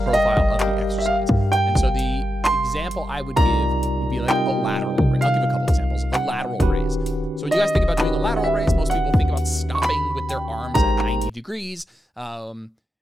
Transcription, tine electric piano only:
Already playing: G3 G4 A#4 D5 F5 A#5
0.59 G3 G4 A#4 F5 G5
3.36 C3 G3 D#4 F4 A#4 D5
4.28 C3 G3 D#4 F4 A#4 D#5
6.59 D#3 C#4 F#4 G4 B4
7.98 D#3 C#4 F#4 G4 B4
10.75 G#3 D#4 G4 A#4 C5

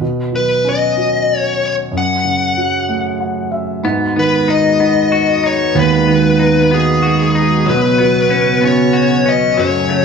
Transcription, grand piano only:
0.01 B2
0.32 F#3
0.64 C#4
0.97 F#4
1.92 F#2
2.25 C#3
2.57 F#3
2.88 A3
3.20 F#5
3.52 E5
3.83 G#2
4.16 D#3
4.48 B3
4.81 D#4
5.75 D#2
6.08 D#3
6.40 B3
6.71 D#4
7.68 B2
8.00 F#3
8.32 B3
8.63 C#4
9.58 F#2
9.91 C#3

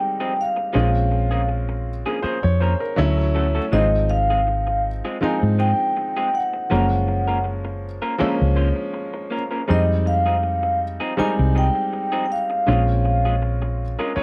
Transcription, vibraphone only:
Already playing: G5
0.41 F5
3.73 D#5
4.10 F5
5.24 G#5
5.60 G5
6.35 F#5
9.71 D#5
10.07 F5
11.19 G#5
11.58 G5
12.25 G5
12.32 F5

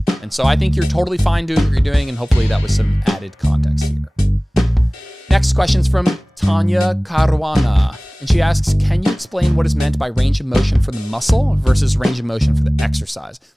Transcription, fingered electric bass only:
0.44 D2
1.19 G1
1.56 G1
2.32 G1
2.69 G1
3.43 D2
4.19 G1
4.56 A#1
5.31 C2
5.68 C2
6.43 G2
7.18 C2
7.55 C2
8.30 G1
8.67 G1
9.42 D2
10.17 G1
10.54 G1
11.29 G1
11.66 G1
12.41 D2

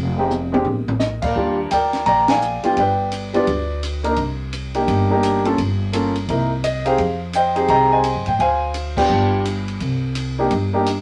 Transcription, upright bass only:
Already playing: F1
0.66 A#1
1.23 A#2
1.36 D#2
1.71 D2
2.06 A#1
2.64 muted upright bass stroke
2.77 G1
3.47 D2
4.17 C2
4.88 G1
5.58 G1
6.28 C2
6.98 F2
7.69 C2
8.16 G2
8.27 A2
8.39 D2
9.09 G1
9.81 C2
10.51 G1

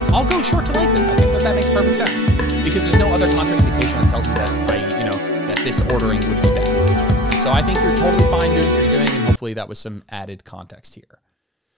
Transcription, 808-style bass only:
0.09 G1
0.53 G1
1.18 D2
2.28 D2
2.93 D2
3.59 D2
4.03 D2
5.78 G1
6.44 G1
6.77 G2
6.93 G1
7.10 G1
7.53 G1
8.19 D2
9.29 D2

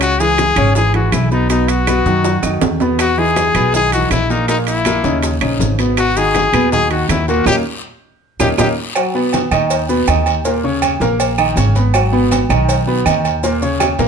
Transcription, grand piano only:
Already playing: C#3 C#4 C#5
0.20 E3 E4 G#4
0.57 C#3 C#4 C#5
0.76 E3 E4 G#4
0.94 E3 E4 G#4
1.31 B2 B3 B4
1.50 B2 B3 B4
1.87 B2 B3 B4
2.06 D#3 D#4 F#4
2.44 D#3 D#4 F#4
2.81 B2 B3 B4
3.17 E3 D#4 E4
3.55 B2 B3 B4
3.74 D#3 D#4 E4
3.93 E3 D#4 E4
4.30 A#2 A#3 A#4
4.48 A#2 A#3 A#4
4.86 A#2 A#3 A#4
5.04 C#3 C#4 D#4
5.41 C#3 C#4 D#4
5.79 B2 B3 B4
6.16 D#3 D#4 F#4
6.53 B2 B3 B4
6.72 D#3 D#4 F#4
6.91 D#3 D#4 F#4
7.28 A#2 A#3 A#4
7.47 A#3 C#4 D#4
8.40 A#3 C#4 D#4
8.59 A#3 C#4 D#4
8.96 F#3 F#4 F#5
9.14 B2 B3 B4
9.52 D#3 D#4 D#5
9.89 B2 B3 B4
10.08 D#3 D#4 D#5
10.45 A#2 A#3 A#4
10.64 C#3 C#4 C#5
11.01 A#3 A#4 A#5
11.38 D#3 D#4 D#5
11.56 C#3 C#4 C#5
11.75 B3 B4 B5
11.94 F#3 F#4 F#5
12.12 B2 B3 B4
12.50 D#3 D#4 D#5
12.87 B2 B3 B4
13.05 D#3 D#4 D#5
13.43 A#2 A#3 A#4
13.62 C#3 C#4 C#5
13.99 A#3 A#4 A#5

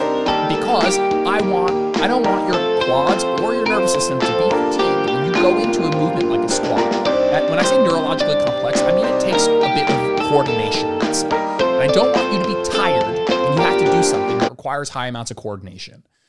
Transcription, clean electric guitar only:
Already playing: A#4
0.28 A4
0.86 G4
2.54 A4
2.81 C5
3.66 C5
4.22 A4
4.79 G4
5.08 G4
5.36 F4
7.06 D5
7.64 C5
8.21 D5
9.35 A#4
9.63 G4
10.20 A4
10.48 A4
11.61 C5
11.89 D5
12.17 C5
12.75 A4
13.32 C5
13.60 G4

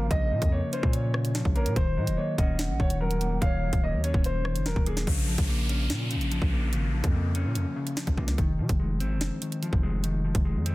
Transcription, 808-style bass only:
0.11 A#1
0.31 A#2
0.42 F2
0.83 A#2
1.45 A#1
1.66 A#2
1.76 D#1
1.97 A#2
2.07 D#1
2.38 D#1
2.69 A#1
2.80 D#1
3.42 D#1
3.73 D#1
3.93 D#2
4.14 D#1
4.55 F#1
4.66 D#1
4.76 D#1
5.07 A#1
5.38 A#1
5.90 A#2
6.16 A#1
6.42 A#1
6.73 G#1
6.88 A#1
7.04 F2
7.45 A#2
7.55 F2
8.07 A#1
8.18 C#2
8.38 F1
8.59 C3
8.69 F1
9.00 G#1
9.16 F1
9.73 F1
10.35 F1
10.55 F2

